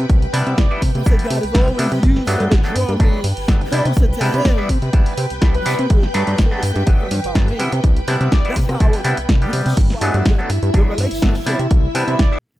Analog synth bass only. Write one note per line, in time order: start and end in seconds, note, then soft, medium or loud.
0.10 0.27 C2 loud
0.34 0.43 C3 loud
0.47 0.55 C3 medium
0.58 0.67 C2 medium
0.82 0.91 C3 medium
0.95 1.03 C3 loud
1.06 1.15 C2 medium
1.30 1.39 C3 medium
1.44 1.53 C2 soft
1.55 1.72 C2 medium
1.79 1.88 C3 medium
1.92 2.00 C3 medium
2.03 2.20 G1 loud
2.27 2.36 G2 loud
2.40 2.48 G2 medium
2.52 2.60 G1 medium
2.76 2.85 G2 medium
2.89 2.96 G2 medium
3.00 3.09 G1 medium
3.24 3.33 G2 medium
3.37 3.46 G1 soft
3.48 3.66 G1 medium
3.73 3.81 C3 medium
3.85 3.93 C3 medium
3.97 4.14 C2 loud
4.21 4.30 C3 loud
4.34 4.42 C3 medium
4.45 4.54 C2 medium
4.69 4.78 C3 medium
4.82 4.90 C3 medium
4.94 5.02 C2 medium
5.18 5.27 C3 medium
5.31 5.40 C2 soft
5.42 5.59 C2 loud
5.66 5.75 C3 medium
5.79 5.87 C3 medium
5.90 6.07 G1 loud
6.15 6.24 G2 loud
6.27 6.35 G2 medium
6.39 6.48 G1 medium
6.63 6.72 G2 medium
6.76 6.84 G2 medium
6.87 6.96 G1 medium
7.11 7.20 G2 loud
7.24 7.33 G1 soft
7.35 7.53 G1 loud
7.60 7.68 C3 medium
7.72 7.80 C3 medium
7.84 8.01 C2 loud
8.08 8.17 C3 loud
8.21 8.29 C3 loud
8.32 8.41 C2 medium
8.56 8.65 C3 medium
8.69 8.77 C3 medium
8.81 8.89 C2 medium
9.05 9.14 C3 medium
9.18 9.27 C2 soft
9.29 9.46 C2 medium
9.53 9.62 C3 medium
9.66 9.74 C3 medium
9.77 9.94 G1 loud
10.01 10.10 G2 loud
10.14 10.22 G2 medium
10.26 10.35 G1 medium
10.50 10.59 G2 medium
10.63 10.71 G2 medium
10.74 10.83 G1 medium
10.98 11.07 G2 medium
11.11 11.20 G1 soft
11.22 11.40 G1 medium
11.46 11.55 C3 medium
11.59 11.67 C3 medium
11.71 11.88 C2 loud
11.95 12.04 C3 loud
12.08 12.16 C3 medium
12.19 12.28 C2 medium